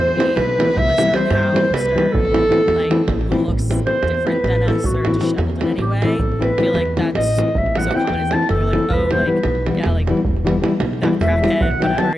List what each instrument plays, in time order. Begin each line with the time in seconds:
Already playing: upright bass E2, violin C5, clarinet C5
0.08 davul high
0.17 nylon-string guitar E3 A3 C4 E4, davul high
0.30 davul high
0.36 upright bass B1, violin B4, clarinet B4, davul high
0.50 davul high
0.59 nylon-string guitar E3 A3 C4 E4, davul high
0.69 davul high
0.76 upright bass C2, violin E5, clarinet E5, davul low
0.89 davul high
0.98 nylon-string guitar E3 G3 C4 E4, davul high
1.07 davul high
1.13 nylon-string guitar E3 G3 C4 E4, clarinet C5, violin C5, davul high
1.31 upright bass G2, violin C5, clarinet C5, davul high
1.43 davul high
1.52 nylon-string guitar E3 G3 C4 E4, davul high
1.65 davul high
1.71 upright bass C2, clarinet B4, violin B4, davul high
1.86 davul high
1.95 nylon-string guitar E3 G3 C4 E4, davul high
2.06 davul high
2.12 upright bass A1, clarinet A4, violin A4, davul low
2.25 davul high
2.32 nylon-string guitar E3 A3 C4 E4, davul high
2.44 davul high
2.49 nylon-string guitar E3 A3 C4 E4, davul high
2.61 davul high
2.67 upright bass E2, davul high
2.80 davul high
2.90 nylon-string guitar E3 A3 C4 E4, davul high
3.07 upright bass A1, davul high, davul low
3.21 davul high
3.31 nylon-string guitar E3 A3 C4 E4, davul high
3.40 davul high
3.48 upright bass A1, davul low
3.59 davul high
3.69 nylon-string guitar E3 A3 C4 E4, davul high
3.86 nylon-string guitar E3 A3 C4 E4, clarinet C5, davul high
4.02 upright bass E2, davul high
4.14 davul high
4.25 nylon-string guitar E3 A3 C4 E4, clarinet B4, davul high
4.36 davul high
4.44 upright bass A1, davul high
4.66 nylon-string guitar E3 A3 C4 E4, clarinet A4, davul high
4.75 davul high
4.84 upright bass A1, clarinet F#4, davul low
4.94 davul high
5.05 nylon-string guitar E3 A3 C4 E4, davul high
5.21 nylon-string guitar E3 A3 C4 E4, davul high
5.38 upright bass E2, davul high
5.50 davul high
5.61 nylon-string guitar E3 A3 C4 E4, davul high
5.70 davul high
5.78 upright bass A1, clarinet G4, davul high
6.02 nylon-string guitar E3 A3 C4 E4, clarinet A4, davul high
6.12 davul high
6.19 upright bass A1, davul low
6.32 davul high
6.39 nylon-string guitar E3 A3 C4 E4, clarinet B4, davul high
6.58 nylon-string guitar E3 A3 C4 E4, davul high
6.74 upright bass E2, davul high
6.86 davul high
6.97 nylon-string guitar E3 A3 C4 E4, davul high
7.15 upright bass A1, clarinet D#5, davul high
7.37 nylon-string guitar E3 A3 C4 E4, davul high
7.48 davul high
7.55 upright bass A1, clarinet E5, davul low
7.66 davul high
7.76 nylon-string guitar E3 A3 C4 E4, clarinet F#5, davul high
7.84 davul high
7.91 nylon-string guitar E3 A3 C4, davul high
7.95 nylon-string guitar E4, clarinet G5
8.01 davul high
8.08 upright bass E2, davul high
8.20 davul high
8.31 nylon-string guitar E3 A3 C4 E4, clarinet A5, davul high
8.49 upright bass F#1, clarinet A4, davul high
8.73 nylon-string guitar E3 A3 C4 E4, davul high
8.83 davul high
8.90 upright bass E1, clarinet B4, davul low
9.01 davul high
9.11 nylon-string guitar E3 G3 B3 E4, clarinet C5, davul high
9.27 nylon-string guitar E3 G3 B3 E4, clarinet B4
9.44 upright bass B1, davul high
9.55 davul high
9.67 nylon-string guitar E3 G3 B3 E4, davul high
9.75 davul high
9.84 upright bass E1, davul high
10.07 nylon-string guitar E3 G3 B3 E4, davul high
10.17 davul high
10.25 upright bass E1, davul low
10.37 davul high
10.45 nylon-string guitar E3 G3 B3 E4, davul high
10.61 nylon-string guitar E3 G3 B3 E4, davul high
10.80 upright bass B1, davul high
10.93 davul high
11.02 nylon-string guitar E3 G3 B3 E4, davul high
11.13 davul high
11.21 upright bass E1, clarinet E5, davul high
11.41 nylon-string guitar E3 G3 B3 E4, davul high
11.53 davul high
11.61 upright bass B1, clarinet F#5, davul low
11.71 davul high
11.80 nylon-string guitar D#3 F#3 B3 D#4, clarinet G5, davul high
11.98 nylon-string guitar D#3 F#3 B3 D#4, clarinet A5, davul high